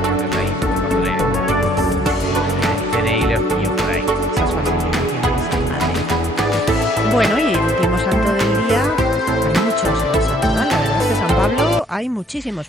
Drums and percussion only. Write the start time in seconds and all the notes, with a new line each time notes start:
0.04 closed hi-hat
0.19 closed hi-hat
0.33 snare, closed hi-hat
0.47 closed hi-hat
0.62 kick, closed hi-hat
0.76 closed hi-hat
0.91 closed hi-hat, high tom
1.05 closed hi-hat
1.19 closed hi-hat, mid tom
1.34 closed hi-hat
1.48 closed hi-hat, mid tom
1.63 closed hi-hat, mid tom
1.77 floor tom, open hi-hat
1.92 closed hi-hat, floor tom
2.06 kick, closed hi-hat, crash
2.20 closed hi-hat
2.35 closed hi-hat
2.50 closed hi-hat
2.63 snare, clap, closed hi-hat
2.78 closed hi-hat
2.93 closed hi-hat
3.07 closed hi-hat
3.21 kick, closed hi-hat
3.36 closed hi-hat
3.50 closed hi-hat
3.65 closed hi-hat
3.79 snare, clap, closed hi-hat
3.93 closed hi-hat
4.08 closed hi-hat
4.22 closed hi-hat
4.37 kick, closed hi-hat
4.51 closed hi-hat
4.66 closed hi-hat
4.80 closed hi-hat
4.94 snare, clap, closed hi-hat
5.08 closed hi-hat
5.23 kick, closed hi-hat
5.38 closed hi-hat
5.52 kick, snare, closed hi-hat
5.67 closed hi-hat
5.81 snare, closed hi-hat
5.95 snare, closed hi-hat
6.10 snare, closed hi-hat
6.24 closed hi-hat
6.39 snare, closed hi-hat
6.53 snare, closed hi-hat
6.67 kick, closed hi-hat, crash
6.82 closed hi-hat
6.97 closed hi-hat
7.11 closed hi-hat
7.25 snare, clap, closed hi-hat
7.39 closed hi-hat
7.54 closed hi-hat
7.68 closed hi-hat
7.83 kick, closed hi-hat
7.97 closed hi-hat
8.11 kick, closed hi-hat
8.26 closed hi-hat
8.40 snare, clap, closed hi-hat
8.55 closed hi-hat
8.69 open hi-hat
8.84 closed hi-hat
8.98 kick, closed hi-hat
9.13 closed hi-hat
9.27 closed hi-hat
9.42 closed hi-hat
9.56 snare, clap, closed hi-hat
9.70 closed hi-hat
9.85 closed hi-hat
9.99 closed hi-hat
10.14 kick, closed hi-hat
10.28 closed hi-hat
10.42 kick, closed hi-hat
10.57 closed hi-hat
10.71 snare, clap, closed hi-hat
10.86 closed hi-hat
11.00 open hi-hat
11.15 closed hi-hat
11.29 kick, closed hi-hat
11.43 closed hi-hat
11.58 closed hi-hat
11.73 closed hi-hat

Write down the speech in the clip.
Entonces ahí fue cuando le Oh, es que vaya, el eh, CNI les pilló por ahí. esas falsificaciones, ay madre. Bueno, y el último santo del día, hay muchos en el santoral. La verdad es que San Pablo hay muchísimos.